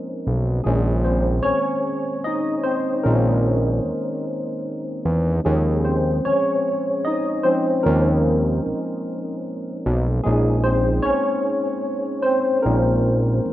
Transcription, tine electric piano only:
0.00 0.65 F3 soft
0.00 0.65 G#3 soft
0.00 0.65 A#3 medium
0.00 0.65 C#4 medium
0.00 0.65 A#4 medium
0.64 3.00 D#3 soft
0.64 1.02 G#3 medium
0.64 3.00 A#3 soft
0.64 1.44 C#4 medium
0.64 1.01 G#4 medium
1.04 1.42 C4 medium
1.04 1.45 C5 medium
1.43 2.20 C#4 medium
1.43 2.25 C#5 medium
2.24 2.62 D#4 medium
2.24 2.65 D#5 medium
2.64 3.02 C4 medium
2.64 3.05 C5 medium
3.03 5.40 D#3 soft
3.03 5.40 G#3 soft
3.03 4.60 A#3 medium
3.03 5.40 C4 soft
3.03 5.40 C#4 soft
3.03 4.59 A#4 medium
5.44 7.43 F3 soft
5.44 5.82 G#3 medium
5.44 6.26 C#4 medium
5.44 5.85 G#4 medium
5.85 6.22 C4 medium
5.85 6.25 C5 medium
6.25 7.01 C#4 medium
6.25 7.07 C#5 medium
7.05 7.42 D#4 medium
7.05 7.45 D#5 medium
7.43 7.80 F3 soft
7.43 7.80 G#3 soft
7.43 7.82 C4 medium
7.43 7.80 C#4 soft
7.43 7.85 C5 medium
7.83 8.99 F3 soft
7.83 9.00 G#3 soft
7.83 9.40 A#3 medium
7.83 9.00 C#4 medium
7.83 9.39 A#4 medium
10.24 10.62 G#3 medium
10.24 12.60 A#3 soft
10.24 11.04 C#4 soft
10.24 12.60 D#4 medium
10.24 10.65 G#4 medium
10.64 11.02 C4 medium
10.64 11.05 C5 medium
11.02 12.20 C#4 medium
11.02 12.27 C#5 medium
12.22 12.62 C4 medium
12.22 12.64 C5 medium
12.62 13.17 G#3 soft
12.62 13.52 A#3 medium
12.62 13.17 C4 soft
12.62 13.17 C#4 soft
12.62 13.18 D#4 soft
12.62 13.52 A#4 medium

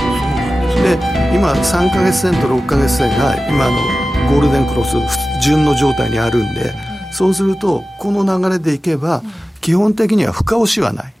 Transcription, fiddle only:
0.00 0.23 B5 medium
0.22 0.38 G5 loud
0.37 0.61 F5 medium
0.61 0.70 B4 medium
1.01 1.16 G5 loud
1.15 1.78 E5 medium
1.79 1.87 G5 loud
2.99 3.39 G5 medium
3.37 3.51 E5 medium
3.49 4.13 C6 loud
4.14 8.17 G5 medium

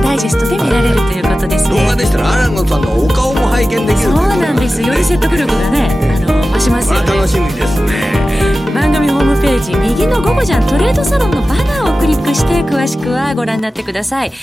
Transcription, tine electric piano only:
0.00 0.55 D#3 medium
0.00 0.55 G3 medium
0.00 0.55 A#3 medium
0.00 0.56 G4 loud
1.22 1.92 D#3 medium
1.22 1.92 G3 medium
1.22 1.93 A#3 medium
1.22 1.93 G4 medium
2.02 2.94 D#3 medium
2.02 2.94 G#3 medium
2.02 2.94 C4 medium
2.02 2.95 F4 loud
3.35 3.87 D#3 medium
3.35 3.89 G#3 medium
3.35 3.89 C4 medium
3.35 3.90 F4 loud
3.88 4.79 D#3 loud
3.88 4.80 G3 medium
3.88 4.80 A#3 medium
3.88 4.81 G4 loud
5.47 6.17 D#3 medium
5.47 6.17 G3 medium
5.47 6.17 A#3 medium
5.47 6.18 G4 loud
6.27 7.18 D#3 medium
6.27 7.19 G#3 medium
6.27 7.19 C4 medium
6.27 6.36 E4 medium
6.36 7.23 F4 medium
7.60 8.12 D#3 medium
7.60 8.14 G#3 medium
7.60 8.14 C4 medium
7.60 8.15 F4 medium
8.13 9.04 D#3 medium
8.13 9.05 G3 medium
8.13 9.05 A#3 medium
8.13 9.05 G4 loud
9.72 10.41 D#3 medium
9.72 10.42 G3 medium
9.72 10.42 A#3 medium
9.72 9.81 F4 medium
9.81 10.46 G4 medium
10.52 11.43 D#3 medium
10.52 11.43 G#3 medium
10.52 11.44 C4 medium
10.52 11.44 F4 loud
11.84 12.36 D#3 medium
11.84 12.39 G#3 medium
11.84 12.39 C4 medium
11.84 12.39 F4 loud
12.38 13.29 D#3 loud
12.38 13.29 G3 medium
12.38 13.30 A#3 medium
12.38 13.30 G4 loud

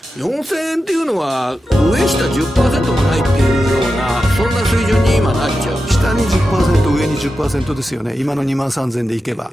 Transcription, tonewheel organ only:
1.67 1.72 A#4 medium
1.73 2.38 F3 soft
1.73 2.38 G#3 soft
1.73 2.38 D#4 medium
1.73 2.53 F4 medium
1.73 2.56 G#4 medium
2.56 3.22 F3 soft
2.56 3.22 B3 soft
2.56 3.22 D#4 medium
2.56 3.36 F4 medium
2.56 3.37 G#4 medium
2.56 3.27 B4 medium
3.24 3.40 C#5 medium
3.39 4.07 G#3 soft
3.39 4.07 A#3 soft
3.39 4.08 A#4 medium
3.39 4.10 D#5 medium
3.39 5.04 F5 medium
4.07 4.22 G#3 soft
4.07 4.22 A#3 soft
4.07 4.22 F4 medium
4.07 4.88 A#4 medium
4.07 4.88 C#5 medium
5.04 6.70 G3 medium
5.04 5.87 A#3 medium
5.04 5.87 C#4 medium
5.04 6.70 F4 medium
5.04 5.92 G4 medium
5.89 6.71 C#4 medium
5.89 6.58 D#4 medium
5.89 6.18 A#4 medium
6.15 6.30 C#5 medium
6.32 6.60 C#5 medium
6.58 8.23 D#4 medium
6.58 6.73 F#4 medium
6.58 8.22 C5 medium
6.73 8.37 A#3 soft
6.73 8.37 C4 soft
6.73 8.37 F#4 medium

